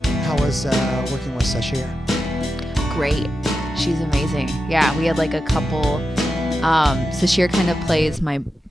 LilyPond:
<<
  \new Staff \with { instrumentName = "Steel-string acoustic guitar" } { \time 4/4 \key e \minor \tempo 4 = 88 <e, b, e g b e'>8 <e g b e'>8 <e, b, e g b e'>8 <e g b e'>8 <e g b e'>4 <e, b, e g b e'>8 <e g b e'>8 | <b, fis a d' fis'>8 <a d' fis'>8 <b, fis a d' fis'>8 <a d' fis'>8 <fis a d' fis'>4 <b, fis a d' fis'>8 <a d' fis'>8 | <b, e g b e'>8 <g b e'>8 <b, e g b e'>8 <g b e'>8 <e g b e'>4 <b, e g b e'>8 <a b e'>8 | }
  \new Staff \with { instrumentName = "Fingered electric bass" } { \clef bass \time 4/4 \key e \minor e,,8 b,,4. e,,2 | b,,8 b,,4 b,,8 b,,2 | b,,8 b,,4. b,,4. a,,8 | }
  \new DrumStaff \with { instrumentName = "Drums" } \drummode { \time 4/4 <hh bd>16 sn16 <hh bd>8 <hh sn>8 hh8 <hh bd>8 hh8 <hh sn>8 hh8 | <hh bd>8 <hh bd>8 <hh sn>8 hh8 <hh bd>8 hh8 <hh sn>8 hh8 | <hh bd>8 <hh bd>8 <hh sn>8 hh8 <hh bd>8 hh8 <hh sn>8 hh8 | }
>>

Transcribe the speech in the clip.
How was uh, working with Sasheer? Great. She's amazing. Yeah, we had like a couple. Um, Sasheer kind of plays my,